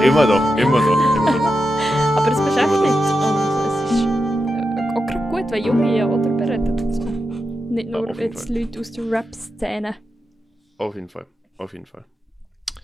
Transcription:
Already playing: D2 A3 A4
0.19 A2
0.60 D3 C5
1.03 F#3
1.20 A#4
1.46 A4
1.91 D3
2.36 G2 G4
2.84 D3
3.36 F3
3.90 A#3
4.47 G5
4.78 F5
5.09 F3
5.64 G2
5.68 D3 A#3
5.75 G4 D5
5.82 F5

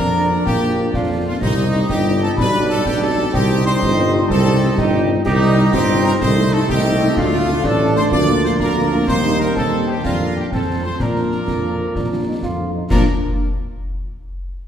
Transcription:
Already playing: F3 D4 F4 A#4 D5 A#5
0.00 F2
0.14 A#3 D4 F4
0.29 A#3 D4 F4
0.45 A#1 A#3 G4 G5, concert bass drum, snare
0.62 A#3 D4 F4
0.78 A#3 D4 F4
0.94 F2 D4 F4 F5, concert bass drum, snare
1.10 A#3 D4 F4
1.25 A#3 D4 F4 F5
1.40 C2 G3 C4 D#4 G4 D#5, concert bass drum, snare, crash
1.58 G3 C4 D#4, snare
1.73 G3 C4 D#4, snare
1.89 G1 D#4 G4 G5, concert bass drum, snare
2.06 G3 C4 D#4
2.21 G3 C4 D#4 A4 A5
2.36 B1 D4 B4 D5 B5, concert bass drum, snare
2.53 G3 D4
2.68 G3 D4 A4 A5
2.85 B1 G4 G5, concert bass drum, snare
3.00 G3 D4 A4 A5
3.17 G3 D4
3.32 C2 G3 C4 D#4 G4 D#5 G5, concert bass drum, snare, crash
3.49 G3 C4 D#4, snare
3.64 G3 C4 D#4 C5 C6, snare
3.80 G1 D#4, concert bass drum, snare
3.97 G3 C4 D#4
4.13 G3 C4 D#4
4.29 C2 C4 A4 A5, concert bass drum, snare
4.45 G3 C4 D#4
4.62 G3 C4 D#4
4.77 G1 D#4 G4 G5, concert bass drum, snare
4.93 G3 C4 D#4
5.09 G3 C4 D#4
5.25 C2 G3 D#4 G4 D#5, concert bass drum, snare, crash
5.41 G3 C4 D#4, snare
5.56 G3 C4 D#4, snare
5.72 G1 C4 G4 G5, concert bass drum, snare
5.88 G3 C4 D#4
6.04 G3 C4 D#4 A#4 A#5
6.20 C2 A3 A4 C5 C6, concert bass drum, snare
6.37 A3 D#4
6.52 A3 D#4 A4 A5
6.68 C2 D#4 G4 G5, concert bass drum, snare
6.85 A3 D#4
7.01 A3 D#4
7.15 D2 D4 F4 D5 F5, concert bass drum, snare, crash
7.33 A3 D4 F4, snare
7.48 A3 D4 F4, snare
7.64 A1 D4 A4 A5, concert bass drum, snare
7.80 A3 D4 F4
7.96 A3 D4 F4 C5 C6
8.10 D2 F3 A#3 F4 D5 D6, concert bass drum, snare
8.27 A#3 D4 F4
8.44 A#3 D4 F4 C5 C6
8.60 D2 A#4 A#5, concert bass drum, snare
8.75 A#3 D4 F4
8.92 A#3 D4 F4
9.06 D#2 G3 D#4 C5 C6, concert bass drum, snare, crash
9.24 G3 C4 D#4, snare
9.39 G3 C4 D#4 A#4 A#5, snare
9.54 D#2 C4 A4 A5, concert bass drum, snare
9.72 G3 C4 D#4
9.87 G3 C4 D#4 G4 G5
10.03 F2 A#3 D4 F4 A#4 F5, concert bass drum, snare
10.20 F3 A#3 D4
10.36 F3 A#3 D4 G4 G5
10.51 F2 F3 C4 F4 A4 C5 A5, concert bass drum, snare
10.68 F3 C4 F4
10.84 F3 C4 F4 C5 C6
10.98 A#2 F3 D4 F4 A#4 D5 A#5, concert bass drum, snare, crash
11.16 F3 D4 F4, snare
11.32 F3 D4 F4, snare
11.47 F2 A#3, concert bass drum, snare
11.64 F3 D4 F4
11.80 F3 D4 F4
11.95 A#2 D4, concert bass drum, snare
12.11 F3 D4 F4
12.26 F3 D4 D#4 F4
12.43 F2 F4, concert bass drum, snare
12.58 F3 D4 F4
12.75 F3 D4 D#4 F4
12.90 A#2 F3 D4 F4 A#4 D5 A#5, concert bass drum, snare, crash

